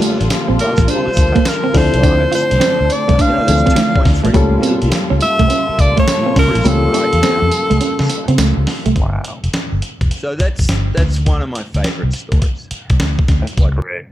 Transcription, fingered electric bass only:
0.21 0.28 A1 medium
0.50 0.57 A#1 medium
0.78 0.85 A1 medium
1.07 muted fingered electric bass stroke soft
1.17 1.31 D2 loud
1.75 1.89 D2 loud
1.94 2.01 C2 medium
2.04 2.25 D2 loud
2.52 2.59 C2 medium
2.81 2.88 D2 medium
3.09 3.16 C2 medium
3.38 muted fingered electric bass stroke soft
3.48 3.62 D2 loud
4.06 4.19 D2 medium
4.25 4.32 A#1 medium
4.34 4.56 C#2 loud
4.83 4.90 C2 medium
5.11 5.18 C#2 medium
5.40 5.47 C2 medium
5.69 muted fingered electric bass stroke soft
5.79 5.93 C#2 medium
6.36 6.50 C#2 medium
6.55 6.63 A#1 medium
6.65 6.87 C#2 loud
7.13 7.20 E2 loud
7.42 7.49 F2 medium
7.71 7.78 C#2 medium
8.00 8.07 C#3 medium
8.28 8.36 C#3 medium
8.38 8.52 C#2 medium
8.57 8.65 C#2 medium
8.86 8.93 C2 medium
8.96 9.17 G1 medium
9.44 9.51 F1 medium
9.53 muted fingered electric bass stroke soft
9.72 9.80 G1 medium
10.01 10.09 F1 medium
10.40 muted fingered electric bass stroke soft
10.59 10.67 G1 medium
10.69 10.90 G1 medium
10.98 11.40 D2 medium
11.75 11.82 D2 medium
12.03 12.11 C2 medium
12.32 12.39 D2 medium
12.71 muted fingered electric bass stroke soft
12.90 12.97 C2 medium
13.00 13.21 D2 medium
13.29 13.42 D2 medium
13.58 13.79 C#2 loud

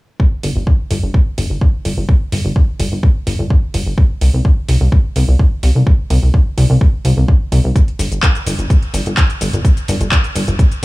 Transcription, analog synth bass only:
0.43 0.51 G1 medium
0.56 0.63 G1 medium
0.91 0.99 G1 medium
1.03 1.10 G1 medium
1.38 1.46 G1 medium
1.50 1.57 G1 medium
1.85 1.93 G1 medium
1.97 2.05 G1 medium
2.32 2.40 G1 medium
2.45 2.52 G1 medium
2.80 2.87 G1 medium
2.92 2.99 G1 medium
3.27 3.35 G1 medium
3.39 3.46 G1 medium
3.74 3.82 G1 medium
3.86 3.94 G1 medium
4.21 4.29 C2 medium
4.34 4.41 C2 medium
4.69 4.76 C2 medium
4.81 4.88 C2 medium
5.16 5.24 C2 medium
5.28 5.35 C2 medium
5.63 5.71 C2 medium
5.75 5.83 C2 medium
6.10 6.18 C2 medium
6.23 6.30 C2 medium
6.58 6.65 C2 medium
6.70 6.77 C2 medium
7.05 7.13 C2 medium
7.17 7.24 C2 medium
7.52 7.60 C2 medium
7.64 7.72 C2 medium
7.99 8.07 G1 medium
8.12 8.19 G1 medium
8.46 8.54 G1 loud
8.59 8.66 G1 medium
8.94 9.02 G1 medium
9.06 9.13 G1 medium
9.41 9.49 G1 medium
9.53 9.61 G1 medium
9.88 9.96 G1 medium
10.01 10.08 G1 medium
10.35 10.43 G1 medium
10.48 10.55 G1 medium

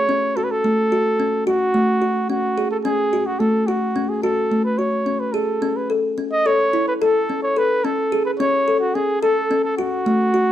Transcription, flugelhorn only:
0.00 0.38 C#5 loud
0.37 0.45 A4 medium
0.44 0.53 B4 medium
0.51 1.47 A4 medium
1.47 2.26 F#4 medium
2.30 2.68 F#4 medium
2.71 2.77 A4 medium
2.85 3.28 G#4 medium
3.26 3.41 F#4 medium
3.39 3.68 A4 medium
3.67 4.11 F#4 medium
4.09 4.22 G#4 medium
4.22 4.62 A4 medium
4.65 4.80 B4 medium
4.78 5.21 C#5 medium
5.20 5.35 B4 medium
5.34 5.78 A4 medium
5.76 5.90 B4 medium
6.32 6.48 D#5 loud
6.46 6.87 C#5 medium
6.88 6.94 B4 medium
7.02 7.40 A4 medium
7.43 7.60 C#5 medium
7.58 7.86 B4 medium
7.84 8.25 A4 medium
8.25 8.32 B4 medium
8.39 8.78 C#5 medium
8.80 8.96 F#4 medium
8.95 9.21 G#4 medium
9.22 9.61 A4 medium
9.64 9.77 A4 medium
9.77 10.52 F#4 medium

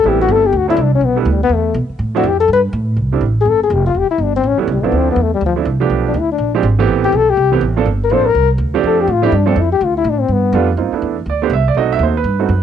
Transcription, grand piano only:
0.05 0.41 G3 medium
0.05 0.41 A3 medium
0.05 0.41 B3 medium
0.05 0.41 C4 medium
0.05 0.42 E4 medium
0.68 0.77 F#3 medium
0.68 0.77 A3 medium
0.68 0.77 C4 medium
0.68 0.77 D4 medium
0.68 0.78 E4 medium
1.16 1.25 G3 medium
1.16 1.26 A3 medium
1.16 1.26 B3 medium
1.16 1.26 D4 medium
1.16 1.26 E4 medium
2.15 2.23 F3 medium
2.15 2.24 A3 medium
2.15 2.24 C4 medium
2.15 2.24 D4 medium
2.15 2.24 E4 medium
3.12 3.21 G3 medium
3.12 3.21 A3 medium
3.12 3.21 C4 medium
3.12 3.21 D4 medium
3.12 3.22 E4 medium
4.58 4.67 G3 medium
4.58 4.67 A3 medium
4.58 4.67 B3 medium
4.58 4.68 C#4 medium
4.58 4.68 E4 medium
4.83 5.15 F3 medium
4.83 5.16 A3 medium
4.83 5.16 C4 medium
4.83 5.16 D4 medium
4.83 5.16 E4 medium
5.56 5.65 F3 medium
5.56 5.65 A3 medium
5.56 5.65 C4 medium
5.56 5.65 D4 medium
5.56 5.66 E4 medium
5.80 6.13 F3 medium
5.80 6.13 A3 medium
5.80 6.13 B3 medium
5.80 6.13 D4 medium
5.80 6.13 G4 medium
6.55 6.63 F3 medium
6.55 6.63 G#3 medium
6.55 6.63 C4 medium
6.55 6.63 D4 medium
6.55 6.64 G4 medium
6.79 7.11 E3 medium
6.79 7.11 A3 medium
6.79 7.11 B3 medium
6.79 7.11 C4 medium
6.79 7.11 G4 loud
7.52 7.60 E3 medium
7.52 7.60 A3 medium
7.52 7.61 B3 medium
7.52 7.61 C4 medium
7.52 7.61 G4 medium
7.76 7.85 F3 medium
7.76 7.85 A#3 medium
7.76 7.85 C4 medium
7.76 7.86 D4 medium
7.76 7.86 A4 medium
8.11 8.24 F3 medium
8.11 8.24 A#3 medium
8.11 8.24 C4 medium
8.11 8.24 D4 medium
8.11 8.25 A4 medium
8.74 9.06 F3 medium
8.74 9.06 A3 medium
8.74 9.06 C4 medium
8.74 9.06 D4 medium
8.74 9.06 G4 medium
9.22 9.31 F3 medium
9.22 9.31 A3 medium
9.22 9.31 C4 medium
9.22 9.31 D4 medium
9.22 9.32 G4 medium
9.46 9.55 F3 medium
9.46 9.55 A3 medium
9.46 9.55 C4 medium
9.46 9.56 D4 medium
9.46 9.56 A4 medium
10.54 10.67 G3 medium
10.54 10.67 A3 medium
10.54 10.67 B3 medium
10.54 10.68 D4 medium
10.54 10.68 F4 medium
10.77 10.91 A#3 medium
10.77 10.91 C4 medium
10.77 10.92 D#4 medium
10.77 10.92 F4 medium
10.93 11.14 A3 medium
10.93 11.15 B3 medium
10.93 11.15 D4 medium
10.93 11.15 E4 medium
11.30 11.43 D5 medium
11.42 11.51 A3 medium
11.42 11.51 B3 medium
11.42 11.51 D4 medium
11.42 11.52 G4 medium
11.42 11.52 C5 medium
11.53 11.67 E5 loud
11.68 11.77 D5 medium
11.77 12.13 A3 medium
11.77 12.13 C4 medium
11.77 12.13 D#4 medium
11.77 12.13 F#4 medium
11.77 11.91 D#5 medium
11.92 12.01 E5 loud
12.03 12.16 C5 medium
12.17 12.63 B4 medium
12.39 12.48 A3 medium
12.39 12.49 C4 medium
12.39 12.49 D#4 medium
12.39 12.49 F#4 medium

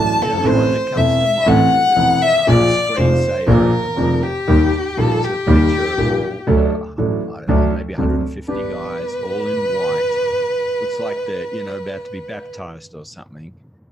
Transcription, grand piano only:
0.00 0.16 A1 medium
0.00 0.16 A2 medium
0.00 0.16 F#3 soft
0.00 0.16 A3 soft
0.00 0.16 D4 soft
0.00 0.16 A4 soft
0.25 0.33 F#1 soft
0.33 0.40 G1 medium
0.38 0.45 G#1 medium
0.44 0.67 A1 medium
0.44 0.67 A2 medium
0.44 0.66 E3 medium
0.44 0.67 A3 medium
0.44 0.66 C4 medium
0.44 0.67 A4 medium
0.95 1.18 E1 medium
0.95 1.18 E2 medium
0.95 1.17 E3 soft
0.95 1.18 A3 soft
0.95 1.18 C4 soft
0.95 1.18 A4 medium
1.46 1.68 A1 medium
1.46 1.68 A2 medium
1.46 1.68 E3 medium
1.46 1.68 A3 medium
1.46 1.68 C4 medium
1.46 1.68 A4 medium
1.96 2.18 E1 medium
1.96 2.18 E2 medium
1.96 2.18 E3 soft
1.96 2.18 A3 soft
1.96 2.18 C4 soft
1.96 2.19 A4 medium
2.47 2.69 A#1 medium
2.47 2.69 A#2 medium
2.47 2.68 F3 medium
2.47 2.68 A#3 medium
2.47 2.69 D4 medium
2.47 2.69 G#4 medium
2.97 3.19 F1 medium
2.97 3.19 F2 medium
2.97 3.19 F3 medium
2.97 3.19 A#3 soft
2.97 3.19 D4 soft
2.97 3.19 G#4 medium
3.47 3.69 A#1 medium
3.47 3.69 A#2 loud
3.47 3.69 F3 medium
3.47 3.69 A#3 medium
3.47 3.69 D4 medium
3.47 3.69 G#4 medium
3.97 4.19 F1 medium
3.97 4.19 F2 medium
3.97 4.19 F3 medium
3.97 4.19 A#3 soft
3.97 4.19 D4 soft
3.97 4.19 G#4 medium
4.47 4.69 D#2 medium
4.47 4.69 D#3 medium
4.47 4.69 G3 medium
4.47 4.69 A#3 medium
4.47 4.69 G4 medium
4.97 5.19 A#1 medium
4.97 5.19 A#2 medium
4.97 5.19 D#3 soft
4.97 5.19 G3 soft
4.97 5.19 A#3 soft
4.97 5.19 G4 medium
5.47 5.69 D#2 medium
5.47 5.69 D#3 medium
5.47 5.69 G3 medium
5.47 5.69 A#3 medium
5.47 5.69 G4 medium
5.97 6.19 A#1 medium
5.97 6.19 A#2 medium
5.97 6.19 D#3 soft
5.97 6.19 G3 soft
5.97 6.19 A#3 soft
5.97 6.19 G4 medium
6.47 6.69 D2 medium
6.47 6.69 D3 medium
6.47 6.69 F#3 medium
6.47 6.69 A3 medium
6.47 6.69 D4 medium
6.47 6.69 A4 medium
6.98 7.20 A1 medium
6.98 7.19 A2 medium
6.98 7.19 F#3 soft
6.98 7.19 A3 soft
6.98 7.20 D4 soft
6.98 7.20 A4 soft
7.48 7.70 D2 medium
7.48 7.70 D3 medium
7.48 7.70 F#3 medium
7.48 7.70 A3 medium
7.48 7.70 D4 medium
7.48 7.70 A4 medium
7.97 8.20 D2 medium
7.97 8.20 D3 medium
7.97 8.20 F#3 soft
7.97 8.20 C4 soft
7.97 8.20 D4 soft
7.97 8.20 A4 medium
8.48 12.53 G2 soft
8.48 12.53 B3 soft
8.48 12.53 D4 soft
8.48 12.53 G4 medium

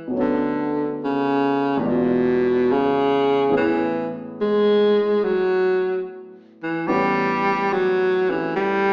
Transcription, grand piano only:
0.00 0.12 F#2 soft
0.00 0.12 E3 soft
0.00 0.11 F#3 soft
0.00 0.12 G#3 soft
0.00 0.13 C#4 soft
0.00 0.13 E4 soft
0.00 0.14 F#4 soft
0.00 0.13 G#4 soft
0.08 1.78 B2 soft
0.08 1.80 F#3 soft
0.14 1.81 A3 soft
0.14 1.83 C#4 soft
0.19 1.84 B3 soft
1.77 3.47 E2 soft
1.77 3.48 E3 soft
1.83 3.50 G#3 soft
1.83 3.51 D5 soft
1.88 3.52 F4 medium
3.49 6.86 A2 soft
3.49 6.87 E3 soft
3.49 6.87 B3 soft
3.49 6.88 C#4 soft
3.53 6.89 G#4 soft
6.87 8.93 A2 soft
6.87 8.93 E3 soft
6.87 8.93 B3 soft
6.87 8.27 C#4 soft
6.87 8.93 F#4 medium
8.28 8.93 A3 soft
8.28 8.93 C#4 soft
8.28 8.93 E4 soft
8.28 8.93 G4 soft

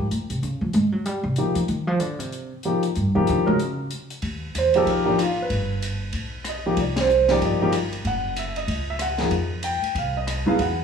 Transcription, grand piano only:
1.38 1.55 F3 medium
1.38 1.55 A#3 soft
1.38 1.55 D#4 soft
1.38 1.55 G4 medium
2.65 2.82 F3 medium
2.65 2.83 A#3 soft
2.65 2.82 D#4 soft
2.65 2.82 G4 medium
3.15 3.45 F3 medium
3.15 3.45 A#3 medium
3.15 3.45 D#4 medium
3.15 3.45 G4 medium
3.46 3.58 G#3 medium
3.46 3.58 C#4 medium
3.46 3.58 F#4 medium
3.46 3.58 A#4 medium
4.58 4.75 C5 medium
4.75 5.04 F3 medium
4.75 5.04 A#3 medium
4.75 5.04 D#4 medium
4.75 5.04 G4 medium
4.75 4.88 A4 medium
4.90 5.07 A#4 medium
5.05 5.17 F3 medium
5.05 5.17 A#3 medium
5.05 5.19 D4 medium
5.05 5.17 D#4 medium
5.05 5.17 G4 medium
5.22 5.39 F4 medium
5.42 5.70 B4 medium
6.49 6.77 D#5 medium
6.66 6.77 F3 medium
6.66 6.77 A#3 medium
6.66 6.77 D#4 medium
6.66 6.77 G4 medium
6.81 6.98 D5 medium
7.01 7.29 C5 medium
7.29 7.59 F3 medium
7.29 7.59 A#3 medium
7.29 7.60 D#4 medium
7.29 7.60 G4 medium
7.29 7.42 D5 medium
7.45 7.73 D#5 medium
7.62 7.73 F3 medium
7.62 7.73 A#3 medium
7.62 7.73 D#4 medium
7.62 7.73 G4 medium
8.07 8.36 F#5 medium
8.39 8.57 E5 medium
8.57 8.86 D#5 medium
8.90 9.01 E5 medium
9.02 9.31 F#5 medium
9.19 9.31 F3 medium
9.19 9.31 A#3 medium
9.19 9.31 D#4 soft
9.19 9.31 G#4 medium
9.64 9.94 G5 medium
9.98 10.16 F5 medium
10.17 10.46 D#5 medium
10.46 10.58 F#3 medium
10.46 10.58 B3 medium
10.46 10.58 E4 medium
10.46 10.58 G#4 medium
10.46 10.60 F5 medium
10.62 10.83 F#5 medium

